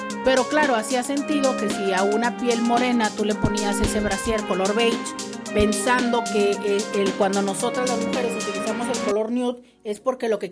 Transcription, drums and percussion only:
0.10 closed hi-hat medium
0.10 shaker soft
0.25 shaker soft
0.37 open hi-hat loud
0.37 shaker medium
0.51 closed hi-hat soft
0.51 shaker soft
0.63 snare loud
0.63 closed hi-hat medium
0.63 shaker soft
0.78 shaker soft
0.90 open hi-hat loud
0.90 shaker medium
1.05 closed hi-hat soft
1.05 shaker soft
1.17 closed hi-hat medium
1.17 shaker soft
1.31 closed hi-hat soft
1.31 shaker soft
1.44 open hi-hat loud
1.44 shaker medium
1.58 closed hi-hat soft
1.58 shaker soft
1.70 snare loud
1.70 closed hi-hat medium
1.70 shaker soft
1.86 shaker soft
1.97 open hi-hat loud
1.97 shaker medium
2.12 closed hi-hat medium
2.12 shaker soft
2.24 closed hi-hat medium
2.24 shaker soft
2.39 shaker soft
2.51 open hi-hat loud
2.51 shaker medium
2.65 closed hi-hat soft
2.65 shaker soft
2.77 snare loud
2.77 closed hi-hat medium
2.77 shaker soft
2.92 shaker soft
3.04 open hi-hat loud
3.04 shaker medium
3.18 closed hi-hat soft
3.18 shaker soft
3.31 closed hi-hat medium
3.31 shaker soft
3.45 closed hi-hat soft
3.45 shaker soft
3.57 open hi-hat loud
3.57 shaker medium
3.72 closed hi-hat soft
3.72 shaker soft
3.84 snare loud
3.84 closed hi-hat medium
3.84 shaker soft
3.99 shaker soft
4.11 open hi-hat loud
4.11 shaker medium
4.26 closed hi-hat soft
4.26 shaker soft
4.38 closed hi-hat medium
4.38 shaker soft
4.53 shaker soft
4.65 open hi-hat loud
4.65 shaker medium
4.79 closed hi-hat soft
4.79 shaker soft
4.92 snare loud
4.92 closed hi-hat medium
4.92 shaker soft
5.07 shaker soft
5.19 open hi-hat loud
5.19 shaker medium
5.33 closed hi-hat soft
5.33 shaker soft
5.46 closed hi-hat medium
5.46 shaker soft
5.60 closed hi-hat soft
5.60 shaker soft
5.72 open hi-hat loud
5.72 shaker medium
5.87 closed hi-hat soft
5.87 shaker soft
5.99 snare loud
5.99 closed hi-hat medium
5.99 shaker soft
6.14 shaker soft
6.26 open hi-hat loud
6.26 shaker medium
6.40 closed hi-hat soft
6.40 shaker soft
6.53 closed hi-hat medium
6.53 shaker soft
6.67 shaker soft
6.79 open hi-hat loud
6.79 shaker medium
6.94 closed hi-hat soft
6.94 shaker soft
7.06 snare loud
7.06 closed hi-hat medium
7.06 shaker soft
7.21 shaker soft
7.33 open hi-hat loud
7.33 shaker medium
7.48 closed hi-hat soft
7.48 shaker soft
7.60 closed hi-hat medium
7.60 shaker soft
7.74 closed hi-hat soft
7.74 shaker soft
7.87 open hi-hat loud
7.87 shaker medium
8.01 closed hi-hat soft
8.01 shaker soft
8.13 snare loud
8.13 closed hi-hat medium
8.13 shaker soft
8.29 shaker soft
8.40 open hi-hat loud
8.40 shaker medium
8.55 closed hi-hat soft
8.55 shaker soft
8.67 closed hi-hat medium
8.67 shaker soft
8.82 shaker soft
8.94 open hi-hat loud
8.94 shaker medium

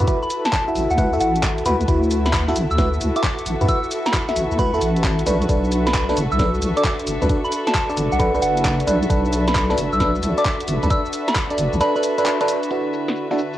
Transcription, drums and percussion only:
0.00 closed hi-hat soft
0.00 shaker soft
0.08 kick loud
0.08 closed hi-hat medium
0.08 shaker soft
0.23 shaker soft
0.30 open hi-hat loud
0.30 shaker medium
0.45 snare medium
0.45 closed hi-hat medium
0.45 shaker soft
0.53 kick loud
0.53 clap loud
0.53 shaker soft
0.68 shaker soft
0.75 open hi-hat loud
0.75 shaker medium
0.91 shaker soft
0.98 kick loud
0.98 closed hi-hat medium
0.98 shaker soft
1.13 shaker soft
1.20 open hi-hat loud
1.20 shaker medium
1.36 closed hi-hat medium
1.36 shaker soft
1.43 kick loud
1.43 clap loud
1.43 shaker soft
1.58 closed hi-hat soft
1.58 shaker soft
1.66 open hi-hat loud
1.66 shaker medium
1.81 closed hi-hat soft
1.81 shaker soft
1.88 kick loud
1.88 closed hi-hat medium
1.88 shaker soft
2.03 shaker soft
2.11 open hi-hat loud
2.11 shaker medium
2.26 snare medium
2.26 closed hi-hat medium
2.26 shaker soft
2.33 kick loud
2.33 clap loud
2.33 shaker soft
2.48 snare soft
2.48 shaker soft
2.56 open hi-hat loud
2.56 shaker medium
2.71 shaker soft
2.78 kick loud
2.78 snare medium
2.78 closed hi-hat medium
2.78 shaker soft
2.93 shaker soft
3.01 open hi-hat loud
3.01 shaker medium
3.16 closed hi-hat medium
3.16 shaker soft
3.23 kick loud
3.23 clap loud
3.23 shaker soft
3.39 closed hi-hat soft
3.39 shaker soft
3.46 open hi-hat loud
3.46 shaker medium
3.61 closed hi-hat soft
3.61 shaker soft
3.69 kick loud
3.69 closed hi-hat medium
3.69 shaker soft
3.84 shaker soft
3.91 open hi-hat loud
3.91 shaker medium
4.06 snare medium
4.06 closed hi-hat medium
4.06 shaker soft
4.14 kick loud
4.14 clap loud
4.14 shaker soft
4.29 snare soft
4.29 closed hi-hat soft
4.29 shaker soft
4.36 open hi-hat loud
4.36 shaker medium
4.51 shaker soft
4.59 kick loud
4.59 closed hi-hat medium
4.59 shaker soft
4.74 shaker soft
4.81 open hi-hat loud
4.81 shaker medium
4.96 closed hi-hat medium
4.96 shaker soft
5.04 kick loud
5.04 clap loud
5.04 shaker soft
5.19 closed hi-hat soft
5.19 shaker soft
5.27 open hi-hat loud
5.27 shaker medium
5.42 closed hi-hat soft
5.42 shaker soft
5.49 kick loud
5.49 closed hi-hat medium
5.49 shaker soft
5.64 shaker soft
5.72 open hi-hat loud
5.72 shaker medium
5.87 snare medium
5.87 closed hi-hat medium
5.87 shaker soft
5.94 kick loud
5.94 clap loud
5.94 shaker soft
6.09 snare soft
6.09 shaker soft
6.17 open hi-hat loud
6.17 shaker medium
6.32 shaker soft
6.39 kick loud
6.39 snare soft
6.39 closed hi-hat medium
6.39 shaker soft
6.54 shaker soft
6.62 open hi-hat loud
6.62 shaker medium
6.77 closed hi-hat medium
6.77 shaker soft
6.84 kick loud
6.84 clap loud
6.84 shaker soft
7.00 closed hi-hat medium
7.00 shaker soft
7.07 open hi-hat loud
7.07 shaker medium
7.22 closed hi-hat soft
7.22 shaker soft
7.29 kick loud
7.29 closed hi-hat medium
7.29 shaker soft
7.45 shaker soft
7.52 open hi-hat loud
7.52 shaker medium
7.67 snare medium
7.67 closed hi-hat medium
7.67 shaker soft
7.75 kick loud
7.75 clap loud
7.75 shaker soft
7.90 shaker soft
7.97 open hi-hat loud
7.97 shaker medium
8.12 shaker soft
8.20 kick loud
8.20 closed hi-hat medium
8.20 shaker soft
8.35 shaker soft
8.42 open hi-hat loud
8.42 shaker medium
8.57 closed hi-hat medium
8.57 shaker soft
8.65 kick loud
8.65 clap loud
8.65 shaker soft
8.80 closed hi-hat medium
8.80 shaker soft
8.87 open hi-hat loud
8.87 shaker medium
9.03 closed hi-hat soft
9.03 shaker soft
9.10 kick loud
9.10 closed hi-hat medium
9.10 shaker soft
9.25 shaker soft
9.33 open hi-hat loud
9.33 shaker medium
9.48 snare medium
9.48 closed hi-hat medium
9.48 shaker soft
9.55 kick loud
9.55 clap loud
9.55 shaker soft
9.70 snare soft
9.70 shaker soft
9.78 open hi-hat loud
9.78 shaker medium
9.93 shaker soft
10.00 kick loud
10.00 snare medium
10.00 closed hi-hat medium
10.00 shaker soft
10.15 shaker soft
10.23 open hi-hat loud
10.23 shaker medium
10.38 closed hi-hat medium
10.38 shaker soft
10.45 kick loud
10.45 clap loud
10.45 shaker soft
10.60 closed hi-hat medium
10.60 shaker soft
10.68 open hi-hat loud
10.68 shaker medium
10.83 closed hi-hat soft
10.83 shaker soft
10.90 kick loud
10.90 closed hi-hat medium
10.90 shaker soft
11.05 shaker soft
11.13 open hi-hat loud
11.13 shaker medium
11.28 snare medium
11.28 closed hi-hat medium
11.28 shaker soft
11.35 kick loud
11.35 clap loud
11.35 shaker soft
11.50 closed hi-hat soft
11.50 shaker soft
11.58 open hi-hat loud
11.58 shaker medium
11.73 shaker soft
11.81 closed hi-hat medium
11.81 shaker soft
11.96 shaker soft
12.03 open hi-hat loud
12.03 shaker medium
12.18 closed hi-hat medium
12.18 shaker soft
12.26 clap loud
12.26 shaker soft
12.41 closed hi-hat medium
12.41 shaker soft
12.48 open hi-hat loud
12.48 shaker medium
12.63 closed hi-hat soft
12.63 shaker soft
12.71 closed hi-hat medium
12.71 shaker soft
12.93 shaker medium
13.08 snare medium
13.08 closed hi-hat medium
13.08 shaker soft
13.16 shaker soft
13.31 snare soft
13.38 shaker medium
13.53 shaker soft

